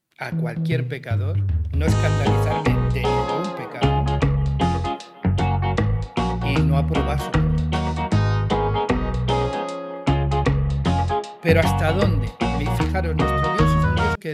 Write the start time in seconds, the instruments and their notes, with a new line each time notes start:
0.32 high tom
0.57 high tom
0.72 mid tom
1.10 mid tom
1.35 mid tom
1.49 floor tom
1.73 floor tom
1.87 fingered electric bass G#1, clean electric guitar G#2, horn section B2 G#3 D#4, crash
2.25 fingered electric bass G#1, clean electric guitar G#2 G#3 B3 D#4 G#4, horn section C#3 A#3 C#4, closed hi-hat
2.50 clean electric guitar G#3 B3 D#4 G#4
2.65 fingered electric bass B1, horn section B2 G#3 D#4, clean electric guitar B2, kick, cross-stick, closed hi-hat
2.90 closed hi-hat
3.04 horn section F3 C#4 G#4, clean electric guitar G#3 B3 D#4 G#4, open hi-hat
3.28 clean electric guitar G#3 B3 D#4 G#4, closed hi-hat
3.44 closed hi-hat
3.82 fingered electric bass C#2, clean electric guitar C#3 G#3 C#4 F4 G#4, closed hi-hat
4.06 clean electric guitar G#3 C#4 F4 G#4, closed hi-hat
4.22 fingered electric bass C#2, clean electric guitar C#3, kick, cross-stick, closed hi-hat
4.46 closed hi-hat
4.60 fingered electric bass F1, clean electric guitar F2 G#3 C#4 F4 G#4, open hi-hat
4.84 clean electric guitar G#3 C#4 F4 G#4, closed hi-hat
5.00 closed hi-hat
5.25 fingered electric bass F#1, clean electric guitar F#2
5.38 fingered electric bass F#1, clean electric guitar F#2 F#3 A#3 C#4 F#4, closed hi-hat
5.62 clean electric guitar F#3 A#3 C#4 F#4
5.77 fingered electric bass G#1, clean electric guitar G#2, kick, cross-stick, closed hi-hat
6.02 closed hi-hat
6.17 fingered electric bass A#1, clean electric guitar A#2 F#3 A#3 C#4 F#4, open hi-hat
6.41 clean electric guitar F#3 A#3 C#4 F#4, closed hi-hat
6.56 fingered electric bass D#2, clean electric guitar D#3, closed hi-hat
6.95 fingered electric bass C#2, clean electric guitar C#3 F#3 A#3 D#4 F#4, closed hi-hat
7.19 clean electric guitar F#3 A#3 D#4 F#4, closed hi-hat
7.34 fingered electric bass D#2, clean electric guitar D#3, kick, cross-stick, closed hi-hat
7.58 closed hi-hat
7.72 clean electric guitar F#3 A#3 D#4 F#4, open hi-hat
7.96 clean electric guitar F#3 A#3 D#4 F#4, closed hi-hat
8.12 fingered electric bass G#1, clean electric guitar G#2, horn section B2 G#3 D#4, closed hi-hat
8.50 fingered electric bass G#1, clean electric guitar G#2 G#3 B3 D#4 G#4, horn section C#3 A#3 C#4, closed hi-hat
8.74 clean electric guitar G#3 B3 D#4 G#4
8.89 fingered electric bass B1, clean electric guitar B2, horn section B2 G#3 D#4, kick, cross-stick, closed hi-hat
9.14 closed hi-hat
9.28 horn section F3 C#4 G#4, clean electric guitar G#3 B3 D#4 G#4, open hi-hat
9.53 clean electric guitar G#3 B3 D#4 G#4, closed hi-hat
9.69 closed hi-hat
10.07 fingered electric bass C#2, clean electric guitar C#3 G#3 C#4 F4 G#4, closed hi-hat
10.31 clean electric guitar G#3 C#4 F4 G#4, closed hi-hat
10.46 fingered electric bass C#2, clean electric guitar C#3, kick, cross-stick, closed hi-hat
10.70 closed hi-hat
10.85 fingered electric bass F1, clean electric guitar F2 G#3 C#4 F4 G#4, open hi-hat
11.08 clean electric guitar G#3 C#4 F4 G#4, closed hi-hat
11.24 closed hi-hat
11.49 fingered electric bass F#1, clean electric guitar F#2
11.62 fingered electric bass F#1, clean electric guitar F#2 F#3 A#3 C#4 F#4, closed hi-hat
11.87 clean electric guitar F#3 A#3 C#4 F#4
12.01 fingered electric bass G#1, clean electric guitar G#2, kick, cross-stick, closed hi-hat
12.27 closed hi-hat
12.41 fingered electric bass A#1, clean electric guitar A#2 F#3 A#3 C#4 F#4, open hi-hat
12.66 clean electric guitar F#3 A#3 C#4 F#4, closed hi-hat
12.80 fingered electric bass D#2, clean electric guitar D#3, closed hi-hat
13.19 fingered electric bass C#2, clean electric guitar C#3 F#3 A#3 D#4 F#4, melodica D#5, closed hi-hat
13.43 clean electric guitar F#3 A#3 D#4 F#4, closed hi-hat
13.58 fingered electric bass D#2, clean electric guitar D#3, melodica C#5, kick, snare, closed hi-hat
13.82 melodica B4, closed hi-hat, mid tom
13.97 clean electric guitar F#3 A#3 D#4 F#4, melodica A#4, open hi-hat
14.10 floor tom